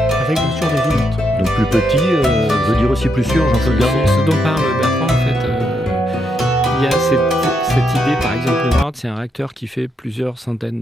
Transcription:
Already playing: upright bass A1, steel-string acoustic guitar A3 A4 C5 E5, bouzouki C5
0.09 bouzouki B3 D5, steel-string acoustic guitar A4 C5
0.13 steel-string acoustic guitar E5
0.35 upright bass E2, steel-string acoustic guitar E3, bouzouki C4 E5
0.62 bouzouki B3 D5, steel-string acoustic guitar A4 C5
0.66 bouzouki B3 D5, steel-string acoustic guitar E5
0.77 bouzouki B3 D5
0.83 bouzouki B3 D5
0.89 upright bass A1, steel-string acoustic guitar A3, bouzouki B3 D5
0.97 bouzouki B3 D5
1.18 steel-string acoustic guitar A4 C5 E5
1.43 upright bass G1, steel-string acoustic guitar G3, bouzouki B3 D5
1.71 bouzouki A3 C5, steel-string acoustic guitar G4 B4 D5
1.96 bouzouki B3 D5, steel-string acoustic guitar G4 B4 D5
2.21 upright bass D2, steel-string acoustic guitar D3, bouzouki B3 E5
2.49 bouzouki B3 D5, steel-string acoustic guitar G4 B4 D5
2.74 upright bass B1, steel-string acoustic guitar G3
3.01 steel-string acoustic guitar G4 B4 D5
3.25 upright bass C2, steel-string acoustic guitar C3
3.29 bouzouki G3 C5
3.53 bouzouki G3 B4, steel-string acoustic guitar C4 E4 G4
3.79 bouzouki A3 C5, steel-string acoustic guitar C4 E4 G4
4.03 upright bass G2, steel-string acoustic guitar G3
4.07 bouzouki G3 C5
4.31 bouzouki G3 B4, steel-string acoustic guitar C4 E4 G4
4.56 upright bass F#2, steel-string acoustic guitar C3, bouzouki G3 C5
4.83 bouzouki B3 D5, steel-string acoustic guitar C4 E4 G4
5.08 upright bass B1, steel-string acoustic guitar B2, bouzouki B3 E5
5.35 steel-string acoustic guitar D#3 B3 F#4
5.60 steel-string acoustic guitar D#3 B3 F#4
5.86 upright bass F#2, steel-string acoustic guitar F#3
6.13 steel-string acoustic guitar D#3 B3 F#4
6.38 upright bass D#2, steel-string acoustic guitar B2, bouzouki F#4 A4
6.64 steel-string acoustic guitar B3 D#4 F#4, bouzouki G4 B4
6.89 upright bass E2, steel-string acoustic guitar E3, bouzouki G4 C5
7.17 steel-string acoustic guitar B3 E4 G4
7.31 bouzouki G4 B4
7.43 steel-string acoustic guitar B3 E4 G4, bouzouki F#4 A4
7.67 upright bass B1, steel-string acoustic guitar B2, bouzouki E4 G4
7.94 steel-string acoustic guitar B3 E4 G4, bouzouki D#4 F#4
8.19 upright bass E2, steel-string acoustic guitar E3, bouzouki B3 E4
8.46 steel-string acoustic guitar B3 E4 G4, bouzouki E4 G4
8.70 upright bass D2, steel-string acoustic guitar F#3, bouzouki D4 F#4
8.78 bouzouki C#4 E4

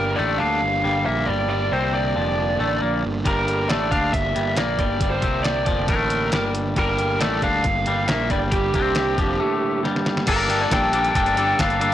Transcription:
Already playing: picked electric bass G1, clean electric guitar G2 G3, overdriven electric guitar G2 D3 G3 A#3 D4 G4, lead electric guitar A#4
0.16 picked electric bass A1, clean electric guitar A2 A3, lead electric guitar D5
0.38 picked electric bass D2, clean electric guitar D3 D4, lead electric guitar F5
0.62 picked electric bass G1, clean electric guitar G2
0.83 picked electric bass G1, clean electric guitar G2 G3
1.06 picked electric bass A#1, clean electric guitar A#2 A#3, lead electric guitar E5
1.26 picked electric bass G1, clean electric guitar G2 G3, lead electric guitar D5
1.48 overdriven electric guitar G2 D3 G3 A#3 D4 G4, lead electric guitar D5
1.72 picked electric bass C2, clean electric guitar C3 C4, lead electric guitar C5
1.95 lead electric guitar D5
2.15 picked electric bass F1, clean electric guitar F2 F3
2.59 picked electric bass A1, clean electric guitar A2 A3
2.81 picked electric bass A#1, clean electric guitar A#2 A#3
3.03 picked electric bass G1, clean electric guitar G2
3.24 picked electric bass G1, overdriven electric guitar G2 D3 G3 A#3 D4 G4, clean electric guitar G2 G3, lead electric guitar A#4, kick, closed hi-hat
3.48 closed hi-hat
3.69 picked electric bass A1, clean electric guitar A2 A3, lead electric guitar D5, snare, closed hi-hat
3.91 picked electric bass D2, clean electric guitar D3 D4, lead electric guitar F5, kick, closed hi-hat
4.13 picked electric bass G1, clean electric guitar G2, lead electric guitar E5, kick, closed hi-hat
4.35 picked electric bass G1, clean electric guitar G2 G3, closed hi-hat
4.57 picked electric bass A#1, clean electric guitar A#2 A#3, lead electric guitar D5, snare, closed hi-hat
4.78 picked electric bass G1, clean electric guitar G2 G3, lead electric guitar D5, kick, closed hi-hat
4.98 overdriven electric guitar G2 D3 G3 A#3 D4, kick, closed hi-hat
5.02 overdriven electric guitar G4
5.11 lead electric guitar C5
5.22 picked electric bass C2, clean electric guitar C3 C4, kick, closed hi-hat
5.44 lead electric guitar D5, snare, closed hi-hat
5.66 picked electric bass F1, clean electric guitar F2 F3, lead electric guitar D5, kick, closed hi-hat
5.88 picked electric bass A1, clean electric guitar A2 A3, lead electric guitar A#4, kick, closed hi-hat
6.10 closed hi-hat
6.32 picked electric bass G1, clean electric guitar G2 G3, snare, closed hi-hat
6.55 closed hi-hat
6.76 picked electric bass G1, clean electric guitar G2 G3, overdriven electric guitar G2 D3 G3 A#3 D4 G4, lead electric guitar A#4, kick, closed hi-hat
6.98 closed hi-hat
7.20 picked electric bass A1, clean electric guitar A2 A3, lead electric guitar D5, snare, closed hi-hat
7.42 picked electric bass D2, clean electric guitar D3 D4, lead electric guitar F5, kick, closed hi-hat
7.64 picked electric bass G1, clean electric guitar G2, kick, closed hi-hat
7.86 picked electric bass G1, clean electric guitar G2 G3, closed hi-hat
8.08 picked electric bass A#1, clean electric guitar A#2 A#3, lead electric guitar E5, snare, closed hi-hat
8.30 picked electric bass G1, clean electric guitar G2 G3, lead electric guitar D5, kick, closed hi-hat
8.51 overdriven electric guitar G2 D3 G3 A#3 D4, lead electric guitar G4, kick, closed hi-hat
8.55 overdriven electric guitar G4
8.74 picked electric bass C2, clean electric guitar C3 C4, kick, closed hi-hat
8.95 snare, closed hi-hat
9.18 picked electric bass F1, clean electric guitar F2 F3, kick, closed hi-hat
9.39 clean electric guitar A2 A3
9.83 clean electric guitar G2 G3, snare
9.96 snare
10.06 snare
10.17 snare
10.26 picked electric bass G1, overdriven electric guitar G2 D3 G3 A#3 D4 G4, clean electric guitar G3 A#3 D4 A4, lead electric guitar A#4, kick, closed hi-hat, crash
10.48 overdriven electric guitar G2 D3 G3 A#3 D4 G4, clean electric guitar G3 A#3 D4 A4, closed hi-hat
10.61 lead electric guitar D5
10.71 picked electric bass A#1, overdriven electric guitar G2 D3 G3 A#3 D4 G4, clean electric guitar G3 A#3 D4 A4, lead electric guitar G5, kick, snare, closed hi-hat
10.92 overdriven electric guitar G2 D3 G3 A#3 D4 G4, clean electric guitar G3 A#3 D4 A4, closed hi-hat
11.04 closed hi-hat
11.13 picked electric bass G1, overdriven electric guitar G2 D3 G3 A#3 D4 G4, clean electric guitar G3 A#3 D4 A4, lead electric guitar G5, kick, closed hi-hat
11.26 closed hi-hat
11.35 overdriven electric guitar G2 D3 G3 A#3 D4 G4, clean electric guitar G3 A#3 D4 A4, closed hi-hat
11.58 picked electric bass G1, overdriven electric guitar G2 D3 G3 A#3 D4 G4, clean electric guitar G3 A#3 D4 A4, lead electric guitar F5, kick, snare, closed hi-hat
11.70 closed hi-hat
11.79 overdriven electric guitar G2 D3 G3 A#3 D4 G4, clean electric guitar G3 A#3 D4 A4, closed hi-hat

